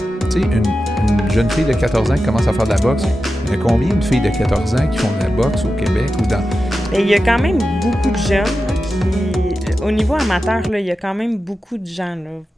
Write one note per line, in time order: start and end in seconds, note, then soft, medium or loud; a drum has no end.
0.00 0.63 D#3 medium
0.00 0.17 F#3 medium
0.00 0.63 F#3 medium
0.00 0.60 B3 medium
0.00 0.63 F#4 medium
0.21 0.42 B1 loud
0.21 0.38 F#3 medium
0.21 kick medium
0.21 closed hi-hat medium
0.43 0.95 D#2 loud
0.43 0.60 G#3 medium
0.43 kick loud
0.64 2.37 D#3 medium
0.64 4.09 G#3 medium
0.64 0.82 C#4 loud
0.64 2.37 C#4 medium
0.64 2.37 G#4 medium
0.64 1.26 G#5 loud
0.64 closed hi-hat medium
0.86 1.04 B3 medium
0.86 closed hi-hat medium
0.97 1.20 B1 loud
0.97 kick medium
1.08 1.69 G#3 medium
1.08 closed hi-hat medium
1.19 1.29 A1 loud
1.19 cross-stick loud
1.29 1.72 G#1 loud
1.29 1.91 D#5 medium
1.29 kick loud
1.29 open hi-hat medium
1.51 snare loud
1.51 clap medium
1.51 closed hi-hat medium
1.73 1.96 G#1 loud
1.73 1.90 E3 medium
1.73 kick loud
1.73 closed hi-hat medium
1.80 closed hi-hat medium
1.88 closed hi-hat medium
1.95 2.05 B1 loud
1.95 2.12 F#3 medium
1.95 closed hi-hat medium
2.06 2.37 D#2 loud
2.06 kick loud
2.17 2.34 G#3 medium
2.17 open hi-hat medium
2.38 2.70 C#2 loud
2.38 5.83 C#3 medium
2.38 2.56 F#3 loud
2.38 7.56 B3 medium
2.38 5.83 E4 medium
2.38 kick loud
2.38 closed hi-hat medium
2.60 2.77 E3 medium
2.60 3.21 E5 medium
2.60 closed hi-hat medium
2.66 closed hi-hat medium
2.71 3.02 C#2 loud
2.71 kick medium
2.71 closed hi-hat medium
2.76 closed hi-hat medium
2.82 3.43 G#3 medium
2.82 closed hi-hat medium
3.04 3.49 C#2 loud
3.04 kick loud
3.04 open hi-hat medium
3.25 snare loud
3.25 clap medium
3.25 closed hi-hat medium
3.47 3.68 E2 loud
3.47 3.64 F#3 medium
3.47 closed hi-hat medium
3.69 3.90 C#2 loud
3.69 3.86 F#3 medium
3.69 kick loud
3.69 closed hi-hat medium
3.90 4.43 A1 loud
3.90 4.08 G#3 medium
3.90 kick loud
4.12 5.85 A3 medium
4.12 4.29 C#4 loud
4.12 4.73 F#5 loud
4.12 closed hi-hat medium
4.34 4.51 B3 medium
4.34 closed hi-hat medium
4.45 4.76 E2 loud
4.45 kick medium
4.56 5.17 A3 medium
4.56 closed hi-hat medium
4.77 4.98 A1 loud
4.77 5.39 E5 loud
4.77 kick loud
4.77 closed hi-hat medium
4.99 snare loud
4.99 clap medium
4.99 closed hi-hat medium
5.21 5.52 A1 loud
5.21 5.38 F#3 medium
5.21 kick loud
5.21 closed hi-hat medium
5.43 5.60 G#3 medium
5.43 5.63 D#5 medium
5.43 closed hi-hat medium
5.54 5.77 A1 loud
5.54 kick loud
5.64 5.82 A3 medium
5.64 5.85 E5 medium
5.75 5.86 B1 loud
5.86 6.18 B1 loud
5.86 9.31 D#3 medium
5.86 6.04 F#3 loud
5.86 7.58 F#3 medium
5.86 7.58 F#4 loud
5.86 kick loud
5.86 closed hi-hat medium
6.08 6.25 E3 medium
6.08 6.69 F#5 medium
6.08 closed hi-hat medium
6.13 closed hi-hat medium
6.19 6.50 B1 loud
6.19 kick loud
6.19 closed hi-hat medium
6.24 closed hi-hat medium
6.30 6.91 G#3 medium
6.30 closed hi-hat medium
6.51 6.86 B1 loud
6.51 kick loud
6.51 open hi-hat medium
6.73 snare loud
6.73 clap loud
6.73 closed hi-hat medium
6.84 6.94 A1 loud
6.95 7.12 F#3 medium
6.95 closed hi-hat medium
7.17 7.38 B1 loud
7.17 7.34 F#3 medium
7.17 kick medium
7.17 closed hi-hat medium
7.38 7.91 D#2 loud
7.38 7.56 G#3 medium
7.38 kick loud
7.60 9.32 G#3 medium
7.60 7.77 C#4 loud
7.60 9.32 C#4 medium
7.60 9.32 G#4 medium
7.60 8.22 G#5 loud
7.60 closed hi-hat medium
7.82 7.99 B3 medium
7.82 closed hi-hat medium
7.93 8.16 B1 loud
7.93 kick medium
8.04 8.65 G#3 medium
8.04 closed hi-hat medium
8.14 8.25 A1 loud
8.14 cross-stick loud
8.25 8.67 G#1 loud
8.25 8.86 D#5 medium
8.25 kick loud
8.25 open hi-hat medium
8.47 snare loud
8.47 clap loud
8.47 closed hi-hat medium
8.69 8.92 G#1 loud
8.69 8.86 E3 medium
8.69 kick loud
8.69 closed hi-hat medium
8.76 closed hi-hat medium
8.83 closed hi-hat medium
8.91 9.01 B1 loud
8.91 9.08 F#3 medium
8.91 closed hi-hat medium
9.01 9.33 D#2 loud
9.01 kick loud
9.12 9.30 G#3 medium
9.12 open hi-hat medium
9.34 9.65 C#2 loud
9.34 9.51 F#4 loud
9.34 kick loud
9.34 closed hi-hat medium
9.56 9.73 E4 medium
9.56 closed hi-hat medium
9.61 closed hi-hat medium
9.67 9.98 C#2 loud
9.67 kick medium
9.67 closed hi-hat medium
9.72 closed hi-hat medium
9.78 10.39 G#4 medium
9.78 closed hi-hat medium
9.99 10.44 C#2 loud
9.99 kick medium
9.99 open hi-hat medium
10.20 snare loud
10.20 clap medium
10.20 closed hi-hat medium
10.43 10.63 E2 loud
10.43 10.60 F#4 medium
10.43 closed hi-hat medium
10.64 10.70 C#2 loud
10.64 10.70 F#4 medium
10.64 kick medium
10.64 closed hi-hat medium